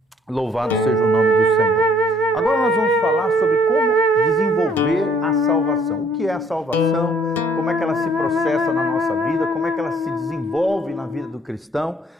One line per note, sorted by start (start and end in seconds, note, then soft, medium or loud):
0.63 0.74 A#4 soft
0.70 4.08 A2 soft
0.70 2.36 A4 medium
2.36 2.47 A4 medium
2.47 3.26 A#4 medium
3.24 4.77 A4 medium
4.76 8.15 D3 soft
4.76 6.40 D4 medium
6.73 10.11 E3 soft
6.73 6.86 D#4 medium
6.86 11.27 E4 medium
7.36 9.88 A#3 soft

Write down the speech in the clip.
Louvado seja o nome do Senhor. Agora nós vamos falar sobre como desenvolver a salvação. O que é a salvação? Como é que ela se processa na nossa vida? Como é que ela se desenvolve na vida do cristão?